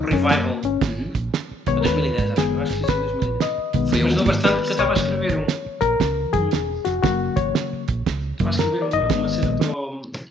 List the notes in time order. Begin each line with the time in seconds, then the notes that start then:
Already playing: D#4
0.11 F#2 C#4, kick, closed hi-hat
0.29 A#3, snare, closed hi-hat
0.63 G1 C#4, closed hi-hat
0.81 G#1, kick, snare, closed hi-hat
1.15 A#1, kick, closed hi-hat
1.34 snare, closed hi-hat
1.51 muted fingered electric bass stroke
1.66 B1 D#3 G#3 B3 C#5, kick, closed hi-hat
1.81 D#2 A#4, kick
1.85 B4, snare, closed hi-hat
2.18 G#2, kick, closed hi-hat
2.36 F#1 D#3 G#3 B3 G#4, snare, closed hi-hat
2.69 G1, snare, closed hi-hat
2.84 C#5, closed hi-hat
2.88 G#1 B4, kick, snare
3.22 A#1, kick, closed hi-hat
3.40 D#5, snare, closed hi-hat
3.58 muted fingered electric bass stroke
3.73 B1 D#3 G#3 B3, kick, closed hi-hat
3.92 D#2, kick, snare, closed hi-hat
4.26 G#2, kick, closed hi-hat
4.43 G#1 B4, snare, closed hi-hat
4.77 B1 C#5, snare, closed hi-hat
4.88 G#1
4.96 F#1 C#3 F#3 A#3, kick, snare, closed hi-hat
5.29 G#1, kick, closed hi-hat
5.48 snare, closed hi-hat
5.66 muted fingered electric bass stroke
5.81 A#1 A#4, kick, closed hi-hat
6.00 C#2, kick, snare, closed hi-hat
6.33 F#2 G#4, kick, closed hi-hat
6.51 E1, snare, closed hi-hat
6.85 F1 F#4, snare, closed hi-hat
7.03 F#1 C#3 F#3 A#3 F#4, kick, snare, closed hi-hat
7.36 G#1 C#5, kick, closed hi-hat
7.55 snare, closed hi-hat
7.73 muted fingered electric bass stroke
7.88 A#1, kick, closed hi-hat
8.06 C#2, kick, snare, closed hi-hat
8.39 F#2 C#3 F#3 A#3, kick, closed hi-hat
8.57 A#4, snare, closed hi-hat
8.82 D5
8.91 F#1 D#5, closed hi-hat
9.01 A#1
9.10 G#1 D#3 G#3 B3, kick, snare, closed hi-hat
9.42 A#1, kick, closed hi-hat
9.61 snare, closed hi-hat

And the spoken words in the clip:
revival Uhum. para 2010, acho eu. Acho que fiz o 2010. Foi Mas deu bastante que porque eu estava a escrever um. um- estava a escrever uma, uma cena para o